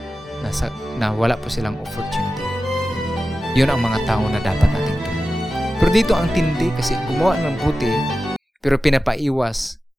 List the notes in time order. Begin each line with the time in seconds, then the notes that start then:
Already playing: D2 D3 G4 B4 D5
0.00 G3 G4 B4
0.26 D2 D3 G3 G4 C5
0.39 B4
0.53 G3 G4
0.67 A4
0.75 D3 A3 F#4 A4 B4
0.79 D2 D3 A3 F#4
0.92 A4
1.06 A3 F#4
1.20 G4
1.32 D2 D3 A3 F#4
1.45 G4
1.58 A3 F#4
1.73 A4
1.85 G1 G2 B3 G4 G5
1.99 D4
2.11 C4 A4 A5
2.25 D4
2.37 F#1 F#2 G4 B4 B5
2.52 D4
2.64 G4 C5 C6
2.78 B4
2.90 E1 E2 G3 B4 B5
3.05 E4
3.16 D4 G4 G5
3.31 E4
3.42 E2 E3 G4 A4 A5
3.56 E4
3.68 G4 B4 B5
3.82 B4
3.94 C2 C3 A3 A4 A5
4.07 A3 G4 G5
4.20 F#4 F#5
4.33 A3
4.45 D2 D3 B3 E4 E5
4.58 A3
4.71 E4 A4 A5
4.85 A3
4.98 E2 E3 A3 E4 E5
5.11 C4
5.24 B3 F#4 F#5
5.36 A3
5.50 C2 C3 A3 E4 G4 G5
5.63 A3
5.76 E4 A4 A5
5.90 A3
6.02 B1 B2 B3 D4 D5
6.16 B3
6.28 A3 E4 E5
6.41 B3
6.54 B2 B3 D4 F#4 F#5
6.68 B3
6.81 D4 G4 G5
6.94 G4
7.07 A1 A2 C4 F#4 F#5
7.21 C4
7.32 B3 E4 E5
7.46 C4
7.58 D2 D3 A3 D4 F#4 F#5
7.73 C4
7.84 D4 A4 A5
7.98 F#4
8.10 G1 G2 B3 G4 G5
8.23 D4 F#4 F#5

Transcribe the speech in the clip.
na, sa, na wala po silang opportunity. Yun ang mga tao na dapat nating tulungan. Pero dito ang tindi kasi gumawa ng buti pero pinapaiwas